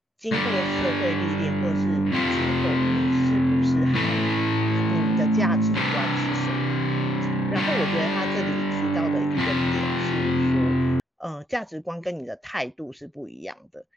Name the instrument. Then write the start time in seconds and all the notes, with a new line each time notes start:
overdriven electric guitar
0.31 G2 D3 G3
2.12 F2 C3 F3
3.94 A2 E3 A3
5.74 C2 G2 C3
7.56 G2 D3 G3
9.37 F2 C3 F3